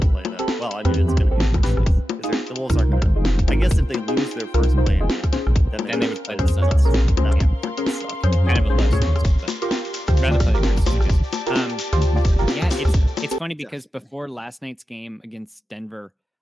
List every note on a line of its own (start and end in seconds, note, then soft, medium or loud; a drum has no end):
0.00 0.14 A1 loud
0.00 1.86 A4 medium
0.00 1.86 E5 medium
0.00 1.86 B5 medium
0.00 kick loud
0.00 closed hi-hat medium
0.25 closed hi-hat medium
0.25 high bongo medium
0.39 0.52 C4 medium
0.39 0.52 G4 medium
0.39 0.52 A4 medium
0.39 closed hi-hat medium
0.48 snare loud
0.62 closed hi-hat soft
0.71 closed hi-hat loud
0.85 1.19 E2 medium
0.85 1.05 C4 medium
0.85 1.05 G4 medium
0.85 1.05 B4 medium
0.85 cross-stick medium
0.85 closed hi-hat medium
0.94 closed hi-hat medium
1.08 1.15 C4 medium
1.08 1.15 G4 medium
1.08 1.15 C5 medium
1.17 1.75 A1 medium
1.17 kick loud
1.17 closed hi-hat loud
1.31 1.44 C4 medium
1.31 1.44 G4 medium
1.31 1.44 A4 medium
1.40 snare loud
1.54 kick medium
1.54 cross-stick soft
1.54 closed hi-hat soft
1.54 high bongo medium
1.63 1.80 C4 medium
1.63 1.80 G4 medium
1.63 1.80 B4 medium
1.63 snare medium
1.63 closed hi-hat loud
1.77 1.85 A1 loud
1.77 cross-stick medium
1.86 1.99 F1 loud
1.86 6.38 F4 medium
1.86 kick loud
1.86 closed hi-hat medium
2.09 closed hi-hat medium
2.09 high bongo medium
2.23 2.37 D#4 medium
2.23 2.37 F4 medium
2.23 2.37 G#4 medium
2.23 closed hi-hat medium
2.31 6.36 C5 medium
2.31 snare loud
2.47 closed hi-hat soft
2.55 6.44 G5 medium
2.55 closed hi-hat loud
2.70 3.03 C2 medium
2.70 2.89 D#4 medium
2.70 2.89 F4 medium
2.70 2.89 A#4 medium
2.70 kick loud
2.70 cross-stick medium
2.70 closed hi-hat medium
2.79 closed hi-hat medium
2.93 3.00 D#4 medium
2.93 3.00 F4 medium
2.93 3.00 C5 medium
3.02 3.17 G#1 loud
3.02 kick loud
3.02 cross-stick medium
3.02 closed hi-hat medium
3.16 3.50 F1 medium
3.16 3.29 D#4 medium
3.16 3.29 F4 medium
3.16 3.29 G#4 medium
3.25 snare loud
3.39 kick medium
3.39 closed hi-hat soft
3.48 3.69 G#1 loud
3.48 3.65 D#4 medium
3.48 3.65 F4 medium
3.48 3.65 A#4 medium
3.48 closed hi-hat loud
3.48 high bongo medium
3.62 cross-stick medium
3.71 3.83 F1 loud
3.71 kick loud
3.71 closed hi-hat medium
3.94 closed hi-hat loud
3.94 high bongo medium
4.08 4.21 D#4 medium
4.08 4.21 F4 medium
4.08 4.21 G#4 medium
4.08 closed hi-hat medium
4.17 snare loud
4.31 closed hi-hat soft
4.40 closed hi-hat loud
4.54 4.88 C2 medium
4.54 4.74 D#4 medium
4.54 4.74 F4 medium
4.54 4.74 A#4 medium
4.54 cross-stick medium
4.54 closed hi-hat medium
4.63 closed hi-hat medium
4.77 4.85 D#4 medium
4.77 4.85 F4 medium
4.77 4.85 C5 medium
4.86 4.99 D#1 medium
4.86 kick loud
4.86 closed hi-hat loud
5.00 5.09 F1 loud
5.00 5.14 D#4 medium
5.00 5.14 F4 medium
5.00 5.14 G#4 medium
5.10 snare loud
5.24 kick medium
5.24 cross-stick soft
5.24 closed hi-hat medium
5.32 5.49 C#4 medium
5.32 5.49 G#4 medium
5.32 10.11 A#4 medium
5.32 5.49 C5 medium
5.32 snare medium
5.32 closed hi-hat loud
5.47 5.55 A#1 medium
5.47 cross-stick medium
5.56 5.68 A#1 loud
5.56 kick loud
5.56 closed hi-hat medium
5.79 closed hi-hat loud
5.79 high bongo medium
5.83 10.75 F5 medium
5.93 6.06 C#4 medium
5.93 6.06 G#4 medium
5.93 6.06 A#4 medium
5.93 closed hi-hat medium
6.02 snare loud
6.16 closed hi-hat soft
6.25 closed hi-hat loud
6.39 6.73 F2 medium
6.39 6.59 C#4 medium
6.39 6.59 G#4 medium
6.39 6.59 C5 medium
6.39 kick medium
6.39 cross-stick medium
6.39 closed hi-hat medium
6.48 closed hi-hat medium
6.62 6.69 C#4 medium
6.62 6.69 G#4 medium
6.62 6.69 C#5 medium
6.66 10.75 C6 medium
6.71 6.87 C#2 loud
6.71 kick loud
6.71 cross-stick medium
6.71 closed hi-hat loud
6.85 7.19 A#1 loud
6.85 6.98 C#4 medium
6.85 6.98 G#4 medium
6.85 6.98 A#4 medium
6.94 snare loud
7.08 kick medium
7.08 closed hi-hat medium
7.17 7.38 C#2 loud
7.17 7.34 C#4 medium
7.17 7.34 G#4 medium
7.17 7.34 C5 medium
7.17 closed hi-hat loud
7.17 high bongo medium
7.31 cross-stick medium
7.40 7.53 A#1 medium
7.40 kick loud
7.40 closed hi-hat medium
7.63 closed hi-hat loud
7.63 high bongo medium
7.77 7.91 C#4 medium
7.77 7.91 G#4 medium
7.77 7.91 A#4 medium
7.77 closed hi-hat medium
7.86 snare loud
8.00 closed hi-hat soft
8.09 closed hi-hat loud
8.24 8.57 F2 medium
8.24 8.43 C#4 medium
8.24 8.43 G#4 medium
8.24 8.43 C5 medium
8.24 cross-stick medium
8.24 closed hi-hat medium
8.33 closed hi-hat medium
8.47 8.54 C#4 medium
8.47 8.54 G#4 medium
8.47 8.54 C#5 medium
8.56 8.68 G#1 medium
8.56 kick loud
8.56 closed hi-hat loud
8.56 high bongo medium
8.70 8.94 A#1 loud
8.70 8.89 C#4 medium
8.70 8.89 G#4 medium
8.70 8.89 C5 medium
8.79 snare loud
8.93 9.03 A#2 loud
8.93 9.00 C#4 loud
8.93 9.00 G#4 medium
8.93 9.00 C#5 loud
8.93 kick medium
8.93 cross-stick medium
8.93 closed hi-hat medium
8.93 high bongo medium
9.02 9.23 D#2 medium
9.02 snare medium
9.02 closed hi-hat loud
9.16 cross-stick medium
9.16 closed hi-hat soft
9.25 9.37 G1 loud
9.25 13.38 G4 medium
9.25 kick loud
9.25 closed hi-hat medium
9.25 shekere soft
9.38 shekere soft
9.48 closed hi-hat loud
9.48 high bongo medium
9.48 shekere medium
9.62 9.75 F4 medium
9.62 9.75 G4 medium
9.62 9.75 A#4 medium
9.62 closed hi-hat medium
9.62 shekere soft
9.71 snare loud
9.71 shekere soft
9.80 13.38 A5 medium
9.85 closed hi-hat soft
9.85 shekere soft
9.92 13.38 D5 medium
9.92 closed hi-hat loud
9.92 shekere medium
10.07 10.42 D2 medium
10.07 10.28 F4 medium
10.07 10.28 G4 medium
10.07 10.28 C5 loud
10.07 kick loud
10.07 cross-stick medium
10.07 closed hi-hat medium
10.07 shekere soft
10.17 closed hi-hat medium
10.17 shekere soft
10.31 10.39 F4 medium
10.31 10.39 G4 medium
10.31 10.38 D5 medium
10.31 shekere soft
10.40 10.56 A#1 loud
10.40 kick loud
10.40 cross-stick medium
10.40 closed hi-hat loud
10.40 shekere medium
10.54 10.88 G1 loud
10.54 10.67 F4 medium
10.54 10.67 G4 medium
10.54 10.67 A#4 medium
10.54 shekere soft
10.63 snare loud
10.63 shekere medium
10.77 kick medium
10.77 closed hi-hat medium
10.77 shekere soft
10.86 11.07 A#1 medium
10.86 11.03 F4 medium
10.86 11.03 G4 medium
10.86 11.03 C5 medium
10.86 closed hi-hat loud
10.86 high bongo medium
10.86 shekere medium
11.00 cross-stick medium
11.00 shekere soft
11.09 11.22 G1 loud
11.09 kick loud
11.09 closed hi-hat medium
11.09 shekere medium
11.23 shekere soft
11.33 closed hi-hat loud
11.33 high bongo medium
11.33 shekere medium
11.46 11.60 F4 medium
11.46 11.60 G4 medium
11.46 11.60 A#4 medium
11.46 closed hi-hat medium
11.46 shekere soft
11.55 snare loud
11.55 shekere medium
11.69 closed hi-hat soft
11.69 shekere soft
11.79 closed hi-hat loud
11.79 shekere medium
11.93 12.26 D2 medium
11.93 12.12 F4 medium
11.93 12.12 G4 medium
11.93 12.12 C5 medium
11.93 cross-stick medium
11.93 closed hi-hat medium
11.93 shekere soft
12.02 closed hi-hat medium
12.02 shekere soft
12.16 12.23 F4 medium
12.16 12.23 G4 medium
12.16 12.23 D5 medium
12.16 shekere soft
12.25 12.37 F1 loud
12.25 kick loud
12.25 closed hi-hat loud
12.25 shekere medium
12.38 12.47 G1 loud
12.38 12.52 F4 medium
12.38 12.52 G4 medium
12.38 12.52 A#4 medium
12.38 shekere soft
12.48 snare loud
12.48 shekere medium
12.62 kick medium
12.62 cross-stick medium
12.62 closed hi-hat soft
12.62 shekere soft
12.70 12.88 F4 medium
12.70 12.88 G4 medium
12.70 12.88 C5 medium
12.70 snare medium
12.70 closed hi-hat loud
12.70 shekere loud
12.85 12.93 D2 medium
12.85 cross-stick medium
12.85 shekere soft
12.93 13.07 A1 medium
12.93 13.38 A4 medium
12.93 kick loud
12.93 closed hi-hat medium
12.93 shekere medium
13.07 shekere soft
13.17 closed hi-hat loud
13.17 high bongo medium
13.17 shekere loud
13.31 13.38 C4 medium
13.31 13.38 G4 medium
13.31 13.38 A4 medium
13.31 closed hi-hat medium
13.31 shekere soft